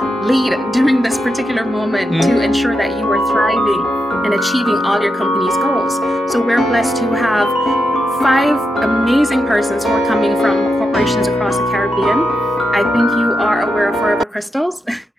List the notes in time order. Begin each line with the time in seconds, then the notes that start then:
Already playing: C6
0.01 G#1 G#2 C4 F#4 G#4
0.29 C4 F#4 A#4
0.56 C4 F#4 A#4
0.83 C4 F#4 G#4
1.11 C4 F#4 G#4
1.39 C4 F#4 G#4
1.66 C4 F#4 G#4
1.92 C4 F#4 G#4
2.20 C#2 C#3 C#4 F4 G#4
2.47 C#4 F4 G#4
2.74 C#4 F4 B4
3.02 C#4 F4 G#4 C#6
3.16 B5
3.29 C#4 F4 G#4 C#6
3.57 C#4 F4 G#4 D#6
3.84 C#4 F4 G#4
4.11 F#1 F#2 C#4 F#4 A#4 F6
4.38 F#6
4.66 C#4 F#4 A#4 D#6
4.93 C#4 F#4 A#4
5.20 C#4 F#4 A#4 C#6
5.47 C#4 F#4 A#4 C#6
5.75 C#4 F#4 A#4
6.02 C#4 F#4 A#4
6.30 C#4 F#4 G#4
6.57 F1 F2 C4 F4 A4
6.84 C4 F4 B4
7.12 C4 F4 A4
7.39 C4 F4 B4 C6
7.56 B5
7.66 C4 F4 A4 C6
7.93 C4 F4 A4 D6
8.20 C4 F4 A4 E6
8.48 C4 F4 A4
8.75 C#2 C#3 C#4 F4 G#4 F6
9.04 C#4 F4 B4
9.31 C#4 F4 A#4
9.58 C#4 F4 G#4
9.85 C#4 F4 A#4
10.13 C#4 F4 G#4
10.39 C#4 F4 G#4 F5
10.66 C#4 F4 G#4 G#5
10.94 B1 B2 D#4 F#4 B4
11.21 D#4 F#4 B4
11.48 D#4 F#4 B4 C#6
11.75 D#4 F#4 G#4
11.92 B5
12.02 D#4 F#4 A#4 D#6
12.29 D#4 F#4 B4
12.57 D#4 F#4 B4 F6
12.84 A#1 A#2 D4 F4 A#4
12.99 F#6
13.12 F6
13.39 D4 F4 G#4
13.67 D4 F4 A#4
13.94 D4 F4 A#4
14.20 D4 F4